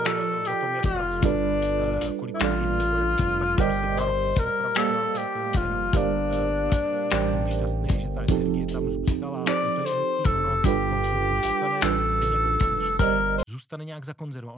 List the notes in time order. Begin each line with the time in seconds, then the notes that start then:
Already playing: F3 F4 G4 A4 D#5
0.05 F3 F4 G4 A4 D5, finger snap, closed hi-hat
0.45 G4, closed hi-hat
0.83 F1 F4, kick, closed hi-hat
1.22 G1 G3 D4 F4 A4 B4, kick, closed hi-hat
1.62 closed hi-hat
2.01 A1, closed hi-hat
2.34 E4
2.40 A1 G3 D4 F4 A4, finger snap, closed hi-hat
2.44 D5
2.80 closed hi-hat
3.18 F1, kick, closed hi-hat
3.58 G1 G3 G4 A#4 C5 D5 D#5, kick, closed hi-hat
3.98 C5, closed hi-hat
4.36 F1 A#4, kick, closed hi-hat
4.75 G3 A#3 G4 A4 C5 D5 F5, finger snap, closed hi-hat
5.15 G4, closed hi-hat
5.53 F1 F4, kick, closed hi-hat
5.93 G1 G3 D4 G4 A#4 C5 D5 F5, kick, closed hi-hat
6.33 closed hi-hat
6.72 A1, kick, closed hi-hat
7.10 A1 G3 G4 A#4 C5 D5 G5, finger snap, closed hi-hat
7.51 closed hi-hat
7.89 G1, kick, closed hi-hat
8.28 F1 F3 C4 D#4 G4 A4, kick, closed hi-hat
8.68 closed hi-hat
9.08 F1, kick, closed hi-hat
9.46 F3 C4 D#4 G4 C5 D5, finger snap, closed hi-hat
9.86 C5, closed hi-hat
10.24 F1 A4, kick, closed hi-hat
10.64 G1 G3 D4 F4 G4 A4 B4, kick, closed hi-hat
11.04 closed hi-hat
11.43 A1, closed hi-hat
11.81 A1 G3 D4 F4 A4 B4, finger snap, closed hi-hat
12.21 closed hi-hat
12.60 F1, kick, closed hi-hat
12.99 G1 G3 G4 A#4 C5 D5 D#5, kick, closed hi-hat
13.38 C5, closed hi-hat